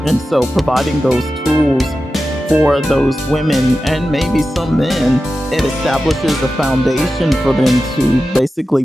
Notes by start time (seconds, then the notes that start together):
Already playing: D2 D3 A3 C4 D4 F4 A4
0.07 closed hi-hat
0.41 D2 C4 D4 F4 A4, closed hi-hat
0.59 kick
0.76 D2 C4 D4 F4 A4, snare, closed hi-hat
1.11 D2 C4 D4 F4 A4, closed hi-hat
1.45 D2 C4 D4 F4 A4 C5, closed hi-hat
1.80 D2 C4 D4 F4 A4 E5, kick, closed hi-hat
2.14 D2 C4 D4 F4 A4 D5, snare, closed hi-hat
2.48 D2 C4 D4 F4 A4 C5, closed hi-hat
2.83 G1 G2 G3 B3 D4 G4 B4, closed hi-hat
3.17 G1 B3 D4 G4 D5, closed hi-hat
3.52 G1 B3 D4 G4 D5, snare, closed hi-hat, tambourine
3.70 closed hi-hat
3.86 G1 B3 D4 G4 B4, kick, closed hi-hat
4.21 G1 B3 D4 G4 B4, kick, closed hi-hat
4.38 closed hi-hat
4.55 G1 B3 D4 G4 B4 E5, kick, closed hi-hat
4.73 F5
4.89 G1 B3 D4 G4 D5 G5, snare, closed hi-hat, tambourine
5.07 A5
5.24 G1 B3 D4 G4 B4, open hi-hat
5.59 A1 A2 C3 E3 A3 C4 E4 A4 B4 C5 E5, kick, crash
5.77 E3 C4 A4
5.93 A1 E3 A3 C4 E4 A4 B4 C5, closed hi-hat
6.09 E3 C4 G4 D5, kick
6.28 A1 C4 E4 A4 B4 C5, snare, closed hi-hat, tambourine
6.62 A1 C4 E4 A4 B4 C5, closed hi-hat
6.96 A1 A2 E3 G3 A3 C4 E4 G4 A4 B4 D5, closed hi-hat
7.31 A1 E3 C4 E4 A4 B4 C5, kick, closed hi-hat
7.65 A1 A2 E3 A3 C4 E4 A4 B4 C5 D5, snare, closed hi-hat, tambourine
8.00 F1 C4 E4 A4 B4 D5, closed hi-hat
8.34 G1 G2 D3 G3 C4 D4 G4 C5 D5, closed hi-hat